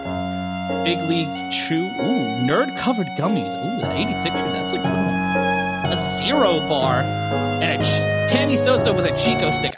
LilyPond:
<<
  \new Staff \with { instrumentName = "Violin" } { \time 3/4 \key fis \major \tempo 4 = 60 eis''4 fis''4. eis''8 | fis''4 gis''4 fis''4 | eis''4 dis''8. cis''8. fis''8 | }
  \new Staff \with { instrumentName = "Grand piano" } { \time 3/4 \key fis \major fis,8 <cis' ais' cis''>4 <cis' ais' cis''>4 <cis' ais' cis''>8 | <fis,, fis,>8 <cis' ais' cis''>8 <fis,, fis,>8 <cis' ais' cis''>8 <fis,, fis,>8 <cis' ais' cis''>8 | <gis,, gis,>8 <b gis' cis''>8 <gis,, gis,>8 <b gis' cis''>8 <ais,,, ais,,>8 <ais fis' cis''>8 | }
>>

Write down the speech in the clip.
Big League Chew. Ooh, nerd covered gummies. Ooh, the 86 year, that's a good one. A zero bar and a Ch- Tammy Sosa with a Chick-O-Stick.